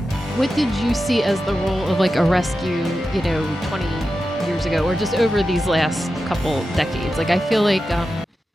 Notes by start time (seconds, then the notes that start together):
Already playing: E2 B2
0.09 G1 G2 D3 G3 B3 D4 G4, kick, crash
0.13 B4
0.29 G2 D3 G3 B3 D4 G4, crash
0.48 G1 G2 D3 G3 B3 D4 G4, snare, crash
0.54 B4
0.68 G1 G2 D3 G3 B3 D4 G4, kick, crash
0.89 G1 G2 D3 G3 B3 D4 G4 D5, kick, crash
1.07 G2 D3 G3 B3 D4 G4, crash
1.11 F1
1.27 G1 G2 D3 G3 B3 D4 G4, snare, crash
1.32 D3 G3 D5
1.47 G2 D3 G3 B3 D4 G4, kick, crash
1.51 G2 D3 G3
1.66 G1 G2 D3 G3 B3 D4 G4, kick, crash
1.70 E5
1.86 G1 G2 D3 G3 B3 D4 G4 D5, crash
2.05 G2 D3 G3 B3 D4 G4, snare, crash
2.09 G1
2.25 G1 G2 D3 G3 B3 D4 G4, kick, crash
2.32 C5
2.44 C2 C3 G3 C4 G4, kick, crash
2.63 C2 C3 G3 C4 G4, crash
2.84 C2 C3 G3 C4 G4, snare, crash
3.03 F1 C3 G3 C4 G4, kick, crash
3.22 G1 G2 D3 G3 B3 D4 G4 B4, kick, crash
3.29 B4
3.40 G2 D3 G3 B3 D4 G4 B4, crash
3.60 G1 G2 D3 G3 B3 D4 G4 B4, snare, crash
3.64 B4
3.79 G1 G2 D3 G3 B3 D4 G4 B4, kick, crash
3.99 G1 G2 D3 G3 B3 D4 G4 B4, kick, crash
4.05 D5
4.18 F1 G2 D3 G3 B3 D4 G4 B4, crash
4.37 G1 G2 D3 G3 B3 D4 G4 B4 D5, snare, crash
4.41 G3
4.57 G2 D3 G3 B3 D4 G4 B4, kick, crash
4.77 G1 G2 D3 G3 B3 D4 G4 B4 G5, kick, crash
4.97 G1 G2 D3 G3 B3 D4 G4 B4, crash
5.16 G1 G2 D3 G3 B3 D4 G4 B4, snare, crash
5.35 E1 G2 D3 G3 B3 D4 G4 B4, kick, crash
5.55 F1 F2 C3 F3 C4 F4 C5, kick, snare
5.74 F1 F2 C3 F3 C4 F4 C5, snare
5.94 F1 F2 C3 F3 C4 F4 C5, snare
6.14 F1 F2 C3 F3 C4 F4 C5, snare
6.33 F1 F2 C3 F3 A3 C4 F4, kick, crash
6.54 F1
6.73 F1 C5, snare, open hi-hat
6.82 C5
6.93 F2 C3 F3, kick
7.03 kick
7.10 D2 D3 A3 D4 F4 D5, kick, open hi-hat
7.50 D2 E5, snare, open hi-hat
7.70 D2 D3 A3 D4
7.79 F5
7.89 E1 E2 B2 E3 G#3 B3 E4 E5, kick, open hi-hat
8.00 E5
8.10 E1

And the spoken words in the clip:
what did you see as the role of like a rescue, you know, 20 years ago or just over these last couple decades? Like I feel like um